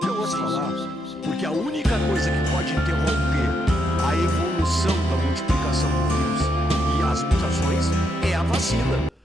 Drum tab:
CC |------|x-----|------|------|
RD |------|-xx-x-|xxx-x-|xxx-x-|
SD |------|----o-|----o-|----o-|
BD |------|o-----|o-----|o-----|

CC |------|
RD |xxx-x-|
SD |----o-|
BD |o-----|